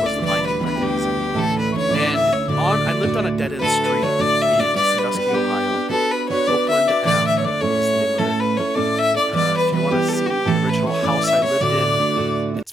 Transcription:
Already playing: D2 D3
0.02 C#4 E4 A4 D6
0.06 D5
0.20 E3 G3 B3 G4 D6
0.25 D5
0.36 A5
0.40 B5
0.47 B4
0.58 E3 G3 B3 G4 B5
0.64 B4
0.75 G3 B3 G4 G5
0.80 E3 G4
1.17 G3 B3 G4
1.34 A2 E3 A3 C#4 E4 A5
1.38 A4
1.58 B4
1.72 E3 A3 C#4 E4 C#6
1.78 C#5
1.89 A2 E3 A3 C#4 E4 D6
1.94 D5
2.14 E5 E6
2.31 A3 C#4 C#5
2.47 D2 A2 D3 A3 D4 F#4 D5 D6
2.86 D3 A3 D4 F#4
3.04 D2 A2 D3 A3 D4 F#4
3.43 D3 A3 D4 F#4
3.59 D2 A2 D3 A3 D4 A4 B4 A5
3.63 F#4
3.84 B4 B5
4.01 D3 A3 D4 F#4 C#5 C#6
4.19 D2 A2 D3 A3 D4 F#4 D5 D6
4.41 E5 E6
4.58 D3 A3 D4 F#4 D5 D6
4.75 G3 B3 D4 G4 D5 D6
4.98 B4 B5
5.14 G3 B3 D4 G4 B4
5.28 G4 F#5
5.33 G3 B3 D4 G4 G5
5.72 B3 D4 G4
5.89 B3 D4 F#4 A4 B4 A5
6.11 B4 B5
6.29 B3 D4 F#4 B4 C#5 C#6
6.47 B3 D4 F#4 B4 D5 D6
6.69 E5 E6
6.82 E5
6.87 D4 F#4 B4 D5 D6
7.05 A2 D3 E3 A3 D4 A4 D5 D6
7.26 E5 E6
7.39 C#5
7.44 D3 A3 D4 A4 D5 D6
7.61 A2 A3 C#4 E4 A4 C#5 C#6
8.00 C#4 E4 A4
8.18 A2 A3 C#4 E4 A4 A5
8.40 B4 B5
8.57 A3 C#4 E4 A4 C#5 C#6
8.75 A2 A3 C#4 E4 A4 D5 D6
8.98 E5 E6
9.14 C#4 E4 A4 D5 D6
9.32 E3 G3 B3 G4 D5 D6
9.56 B4 B5
9.72 E3 G3 B3 G4 B4 B5
9.90 E3 G3 B3 G4 G5
10.08 A4
10.13 G4
10.26 B3 F#4 G4 G5
10.30 G3 G4
10.45 A2 E3 A3 C#4 E4 A4 A5
10.67 B4 B5
10.84 E3 A3 C#4 E4 C#6
10.89 C#5
11.02 A2 E3 A3 C#4 E4 D5 D6
11.23 E5 E6
11.41 A3 C#4 E4 C#5 C#6
11.60 D2 A2 D3 A3 D4 F#4 D5 D6
11.98 D3 A3 D4 F#4
12.16 D2 A2 D3 A3 D4 F#4
12.54 D3 A3 D4 F#4

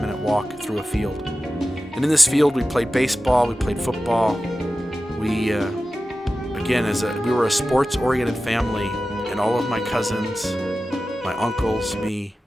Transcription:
Already playing: F#3 A#3 C#4 D#4 F#4 F5
0.12 snare, closed hi-hat
0.27 snare, closed hi-hat
0.45 F4, closed hi-hat
0.60 D#4 F4, closed hi-hat
0.77 F4 F#4, muted fretless electric bass stroke, closed hi-hat
0.92 C#2 F#3 A#3 C#4 D#4 G#4, kick, closed hi-hat
1.12 closed hi-hat
1.26 D#2 F#4, closed hi-hat
1.42 F#3 A#3 C#4 D#4 F4, closed hi-hat
1.59 F#2, snare, closed hi-hat
1.77 C#4, closed hi-hat
1.93 D#4 A#5, open hi-hat
2.12 snare, closed hi-hat
2.27 C3 C#4 F#5, closed hi-hat
2.43 F5, closed hi-hat
2.58 D#2 F#3 A#3 C#4 D#4 F4, kick, closed hi-hat
2.77 D#5, closed hi-hat
2.93 G#2 C#5, snare, closed hi-hat
3.12 closed hi-hat
3.27 G#2 F4 C5, kick, open hi-hat
3.45 F4, closed hi-hat
3.59 F2 F3 G#3 C4 D#4 G4, kick, closed hi-hat
3.78 F3, closed hi-hat
3.94 F4 A#4, closed hi-hat
4.10 F3 G#3 C4 D#4 G5
4.28 snare, closed hi-hat
4.44 F3 C4, closed hi-hat
4.60 F2 D4 G#4, closed hi-hat
4.77 F2, snare, closed hi-hat
4.93 C4, muted fretless electric bass stroke, closed hi-hat
5.09 D#2, closed hi-hat
5.26 F3 G#3 C4 D#4 F4 G4, closed hi-hat
5.45 closed hi-hat
5.60 snare, closed hi-hat
5.78 closed hi-hat
5.93 D#4 G4, closed hi-hat
6.10 D#4, muted fretless electric bass stroke, closed hi-hat
6.25 D#2 F3 G#3 C4 D#4 G4, kick, closed hi-hat
6.44 closed hi-hat
6.59 F2 F4 G#4, closed hi-hat
6.77 F3 G#3 C4 D#4 G#4, closed hi-hat
6.93 G#2, snare, closed hi-hat
7.10 C4, closed hi-hat
7.27 D4, open hi-hat
7.45 closed hi-hat
7.59 D3 C4, closed hi-hat
7.78 closed hi-hat
7.93 F2 F3 G#3 C4 D#4 G4, kick, closed hi-hat
8.11 snare, closed hi-hat
8.26 A#2, snare, closed hi-hat
8.44 closed hi-hat
8.59 G#2 F#3 G#3 B3 D#4 G#4 B4, kick, open hi-hat
8.76 D#4, closed hi-hat
8.94 G#2, closed hi-hat
9.10 G#2, closed hi-hat
9.25 F#4 B4, closed hi-hat
9.43 F#3 G#3 B3 D#4 B4
9.59 snare, closed hi-hat
9.76 G#2 D#4, closed hi-hat
9.92 G#2 F4, closed hi-hat
10.09 G#2, closed hi-hat
10.24 D#4 A#4, muted fretless electric bass stroke, closed hi-hat
10.43 F#2 C#5, closed hi-hat
10.59 F#3 A#3 B3 D#4 A#4, closed hi-hat
10.76 closed hi-hat
10.91 B4, snare, closed hi-hat
11.08 C#5, closed hi-hat
11.21 F#4 B4
11.25 closed hi-hat
11.42 F#4, muted fretless electric bass stroke, closed hi-hat
11.58 F#2 F#3 G#3 B3 D#4 B4, kick, closed hi-hat
11.76 closed hi-hat
11.91 G#2 F#4, closed hi-hat

